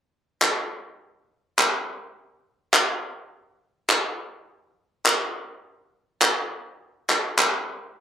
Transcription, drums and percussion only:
0.42 clap medium
1.59 clap medium
2.74 clap medium
3.90 clap medium
5.06 clap medium
6.22 clap medium
7.10 clap medium
7.39 clap medium

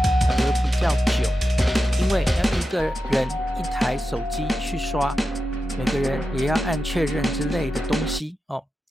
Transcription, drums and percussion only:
0.04 kick loud
0.04 closed hi-hat loud
0.04 ride loud
0.21 kick loud
0.21 closed hi-hat medium
0.21 ride medium
0.21 shaker medium
0.30 cross-stick soft
0.30 snare medium
0.38 snare loud
0.38 closed hi-hat medium
0.38 ride medium
0.47 closed hi-hat soft
0.55 closed hi-hat medium
0.55 ride medium
0.55 shaker medium
0.64 cross-stick soft
0.64 snare soft
0.72 closed hi-hat loud
0.72 ride medium
0.81 cross-stick soft
0.81 snare soft
0.90 closed hi-hat medium
0.90 ride medium
0.90 shaker medium
0.98 closed hi-hat soft
0.98 shaker soft
1.07 snare loud
1.07 closed hi-hat loud
1.07 ride medium
1.24 closed hi-hat medium
1.24 ride medium
1.24 shaker medium
1.41 closed hi-hat loud
1.41 ride medium
1.50 closed hi-hat soft
1.50 ride soft
1.58 kick loud
1.58 snare loud
1.58 closed hi-hat medium
1.58 ride medium
1.58 shaker medium
1.67 cross-stick soft
1.67 snare medium
1.67 ride medium
1.75 snare loud
1.75 closed hi-hat loud
1.75 ride medium
1.84 closed hi-hat soft
1.93 cross-stick soft
1.93 open hi-hat medium
1.93 ride medium
1.93 shaker medium
2.02 cross-stick soft
2.02 snare soft
2.10 closed hi-hat loud
2.10 ride medium
2.27 kick loud
2.27 snare loud
2.27 closed hi-hat medium
2.27 ride medium
2.27 shaker medium
2.36 closed hi-hat soft
2.36 shaker soft
2.44 snare loud
2.44 closed hi-hat medium
2.44 ride medium
2.52 kick medium
2.52 cross-stick soft
2.52 snare loud
2.52 ride medium
2.61 closed hi-hat medium
2.61 shaker medium
2.70 ride medium
2.79 ride medium
2.95 ride medium
2.95 shaker medium
3.05 snare soft
3.12 snare loud
3.12 ride medium
3.30 ride medium
3.30 shaker medium
3.39 snare soft
3.47 ride medium
3.56 snare soft
3.64 ride medium
3.64 shaker medium
3.73 shaker soft
3.81 snare loud
3.81 ride medium
3.98 ride medium
3.98 shaker soft
4.16 ride medium
4.24 ride soft
4.33 ride medium
4.33 shaker medium
4.42 snare soft
4.50 snare loud
4.50 ride medium
4.67 ride medium
4.67 shaker medium
4.83 ride medium
5.01 ride medium
5.01 shaker medium
5.10 ride soft
5.10 shaker soft
5.18 snare loud
5.18 ride medium
5.27 snare soft
5.35 ride medium
5.35 shaker soft
5.53 ride medium
5.70 ride medium
5.70 shaker medium
5.79 snare soft
5.87 snare loud
5.87 ride medium
6.04 snare medium
6.04 ride medium
6.04 shaker medium
6.12 snare medium
6.12 ride medium
6.17 snare medium
6.17 ride medium
6.22 ride medium
6.30 snare soft
6.38 ride medium
6.38 shaker medium
6.47 shaker soft
6.56 snare loud
6.56 ride medium
6.73 ride medium
6.73 shaker soft
6.89 ride medium
6.98 ride soft
7.07 ride medium
7.07 shaker medium
7.15 snare soft
7.24 snare loud
7.24 ride medium
7.33 shaker soft
7.41 ride medium
7.41 shaker medium
7.50 snare soft
7.59 ride medium
7.75 snare medium
7.75 ride medium
7.75 shaker medium
7.84 shaker soft
7.92 snare loud
7.92 ride soft
8.01 snare medium
8.01 ride medium
8.10 shaker soft
8.18 ride soft

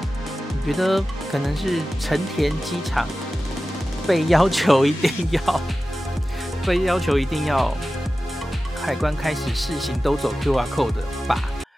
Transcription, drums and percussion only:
0.03 kick loud
0.03 snare medium
0.03 closed hi-hat medium
0.15 closed hi-hat soft
0.26 snare medium
0.26 open hi-hat medium
0.38 closed hi-hat soft
0.50 kick loud
0.50 snare medium
0.50 closed hi-hat medium
0.62 closed hi-hat soft
0.74 snare medium
0.74 open hi-hat loud
0.86 closed hi-hat soft
0.86 high woodblock medium
0.97 kick loud
0.97 snare medium
0.97 closed hi-hat medium
1.09 closed hi-hat soft
1.09 high woodblock medium
1.21 snare medium
1.21 open hi-hat medium
1.33 closed hi-hat soft
1.44 kick loud
1.44 snare medium
1.44 closed hi-hat medium
1.56 snare medium
1.56 closed hi-hat soft
1.68 snare medium
1.68 open hi-hat loud
1.80 snare medium
1.80 closed hi-hat soft
1.92 kick loud
1.92 snare medium
1.92 closed hi-hat medium
2.03 snare medium
2.03 closed hi-hat soft
2.15 snare medium
2.15 open hi-hat medium
2.27 snare medium
2.27 closed hi-hat soft
2.39 kick loud
2.39 snare loud
2.39 closed hi-hat medium
2.51 snare medium
2.51 closed hi-hat soft
2.51 high woodblock medium
2.62 snare loud
2.62 open hi-hat loud
2.74 snare medium
2.86 kick loud
2.86 snare loud
2.86 closed hi-hat medium
2.98 snare medium
2.98 closed hi-hat soft
2.98 high woodblock medium
3.10 snare loud
3.10 open hi-hat medium
3.22 snare medium
3.22 closed hi-hat soft
3.33 kick loud
3.33 snare loud
3.33 closed hi-hat medium
3.39 snare medium
3.45 snare loud
3.45 closed hi-hat soft
3.51 snare medium
3.57 snare loud
3.57 open hi-hat loud
3.63 snare medium
3.69 snare loud
3.69 closed hi-hat soft
3.75 snare medium
3.81 kick loud
3.81 snare loud
3.81 closed hi-hat medium
3.87 snare medium
3.93 snare medium
3.93 closed hi-hat soft
3.98 snare loud
4.04 snare loud
4.04 open hi-hat medium
4.10 snare medium
4.16 snare loud
4.16 closed hi-hat soft
4.22 snare medium
4.28 kick loud
4.28 snare loud
4.28 closed hi-hat medium
4.34 snare loud
4.40 snare loud
4.40 closed hi-hat soft
4.46 snare loud
4.51 snare loud
4.51 open hi-hat loud
4.57 snare medium
4.63 snare loud
4.63 closed hi-hat soft
4.63 high woodblock medium
4.69 snare loud
4.75 high tom medium
4.87 high tom medium
4.99 mid tom medium
5.11 mid tom medium
5.22 kick loud
5.22 closed hi-hat medium
5.22 crash loud
5.34 closed hi-hat soft
5.46 open hi-hat loud
5.58 closed hi-hat soft
5.70 kick loud
5.70 clap loud
5.70 closed hi-hat medium
5.81 closed hi-hat soft
5.93 open hi-hat loud
6.05 closed hi-hat soft
6.17 kick loud
6.17 closed hi-hat medium
6.29 closed hi-hat soft
6.40 open hi-hat loud
6.52 closed hi-hat soft
6.64 kick loud
6.64 clap loud
6.64 closed hi-hat medium
6.76 closed hi-hat soft
6.76 high woodblock medium
6.88 open hi-hat loud
6.99 closed hi-hat soft
7.11 kick loud
7.11 closed hi-hat medium
7.23 closed hi-hat soft
7.35 open hi-hat loud
7.47 closed hi-hat soft
7.59 kick loud
7.59 clap loud
7.59 closed hi-hat medium
7.70 closed hi-hat soft
7.82 clap medium
7.82 open hi-hat loud
7.94 closed hi-hat soft
8.06 kick loud
8.06 closed hi-hat medium
8.18 closed hi-hat soft
8.29 open hi-hat loud
8.41 closed hi-hat soft
8.41 high woodblock medium
8.53 kick loud
8.53 clap loud
8.53 closed hi-hat medium
8.65 closed hi-hat soft
8.65 high woodblock medium
8.77 open hi-hat loud
8.89 closed hi-hat soft
9.00 kick loud
9.00 closed hi-hat medium
9.12 closed hi-hat soft
9.24 open hi-hat loud
9.36 closed hi-hat soft
9.48 kick loud
9.48 clap loud
9.48 closed hi-hat medium
9.60 closed hi-hat soft
9.71 open hi-hat loud
9.83 closed hi-hat soft
9.95 kick loud
9.95 closed hi-hat medium
10.07 closed hi-hat soft
10.19 open hi-hat loud
10.30 closed hi-hat soft
10.42 kick loud
10.42 clap loud
10.42 closed hi-hat medium
10.54 closed hi-hat soft
10.54 high woodblock medium
10.66 open hi-hat loud
10.78 closed hi-hat soft
10.89 kick loud
10.89 closed hi-hat medium
11.01 closed hi-hat soft
11.13 open hi-hat loud
11.25 closed hi-hat soft
11.37 kick loud
11.37 clap loud
11.37 closed hi-hat medium
11.48 closed hi-hat soft
11.60 clap medium
11.60 open hi-hat loud

